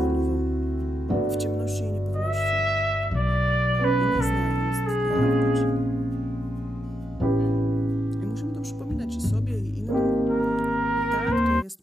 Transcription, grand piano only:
0.00 1.07 A3 medium
0.00 1.09 C4 soft
0.00 1.10 E4 soft
0.00 1.09 F#4 medium
1.09 5.15 A3 soft
1.09 3.77 B3 soft
1.09 5.15 D4 soft
1.09 5.16 F#4 soft
3.79 5.15 B3 soft
3.79 5.17 C#4 soft
5.10 7.17 G#3 soft
5.14 7.19 C4 soft
5.14 7.20 C#4 soft
5.22 7.22 F4 medium
7.20 9.24 B3 soft
7.20 9.25 C#4 soft
7.20 9.25 E4 soft
7.20 9.25 G4 soft
9.88 11.63 A#3 soft
9.88 11.63 C4 soft
9.88 11.63 D#4 soft
9.94 11.63 G4 medium

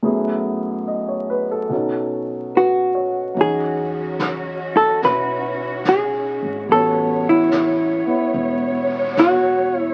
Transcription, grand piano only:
0.03 1.70 F#2 soft
0.03 1.69 F#3 soft
0.03 1.70 A3 soft
0.03 1.70 B3 soft
0.03 1.70 E4 soft
0.03 1.71 G#4 soft
0.88 1.26 D#5 soft
1.09 1.44 C#5 soft
1.30 1.55 B4 soft
1.51 1.73 A4 soft
1.69 3.35 B2 soft
1.69 3.33 F#3 soft
1.69 3.35 C#4 soft
1.74 3.37 D#4 soft
1.74 3.38 A4 soft
2.55 3.19 B4 soft
2.95 3.53 C#5 soft
3.34 6.68 F#3 soft
3.34 5.02 C#4 soft
3.34 6.70 D#4 soft
3.40 6.71 F#4 soft
5.04 6.69 C#4 soft
5.04 6.71 E4 soft
6.66 9.94 G3 soft
6.70 8.04 B3 soft
6.70 9.94 C#4 soft
6.77 9.94 F#4 soft
8.06 9.94 B3 soft
8.06 9.94 E4 soft

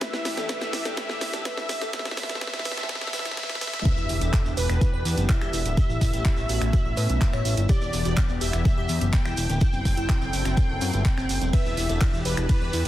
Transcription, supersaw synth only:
0.01 0.47 E5 loud
0.49 0.95 E5 loud
0.97 1.43 E5 loud
1.45 1.91 E5 loud
1.93 2.16 E5 loud
2.17 2.39 E5 loud
2.41 2.63 E5 loud
2.65 2.87 E5 loud
2.89 3.11 E5 loud
3.13 3.35 E5 loud
3.37 3.59 E5 loud
3.61 3.83 E5 loud
3.85 4.48 E5 loud
4.57 5.20 B4 loud
5.29 7.60 E5 loud
7.69 8.32 D5 loud
8.41 9.04 E5 loud
9.13 11.44 G5 loud
11.53 12.16 E5 loud
12.25 12.87 B4 loud

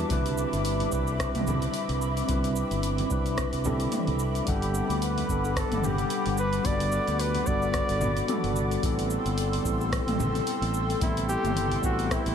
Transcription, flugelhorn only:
4.49 5.04 G4 medium
5.03 5.59 B4 loud
5.58 5.86 A4 medium
5.85 6.38 G4 medium
6.39 6.67 B4 loud
6.66 7.22 D5 loud
7.20 7.48 B4 loud
7.47 8.56 D5 loud
11.02 11.27 E4 loud
11.29 11.80 G4 loud
11.85 12.13 F#4 loud
12.12 12.34 E4 loud

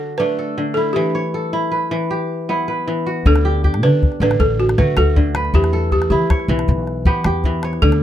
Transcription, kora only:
0.00 0.56 D3 medium
0.00 0.19 D4 medium
0.00 0.15 E4 medium
0.00 1.27 F#4 medium
0.00 0.38 A4 medium
0.20 2.19 A3 medium
0.20 1.21 D4 medium
0.39 1.34 A4 medium
0.58 1.01 D3 medium
0.77 1.53 E4 medium
0.96 1.90 E3 medium
1.15 2.30 C#5 medium
1.34 2.66 A4 medium
1.53 2.49 E4 medium
1.71 2.67 B4 medium
1.91 2.86 E3 medium
2.11 3.12 G4 medium
2.49 4.35 B3 medium
2.49 4.06 E4 soft
2.68 3.91 B4 medium
2.88 3.30 E3 medium
3.06 3.51 F#4 medium
3.26 4.20 D3 medium
3.45 3.64 G4 medium
3.64 4.84 G4 medium
3.83 5.51 D4 medium
4.21 5.15 D3 medium
4.78 6.78 A3 medium
4.78 4.97 F#4 medium
4.98 6.44 F#4 medium
5.16 5.58 D3 medium
5.36 6.59 B4 medium
5.54 6.48 E3 medium
5.73 5.92 A4 medium
5.92 7.24 A4 medium
6.12 7.68 E4 medium
6.30 7.45 C#5 medium
6.49 7.44 E3 medium
7.06 8.03 B3 medium
7.06 7.26 G4 medium
7.26 8.02 G4 medium
7.45 7.87 E3 medium
7.64 8.03 C#5 medium
7.83 8.03 D3 medium

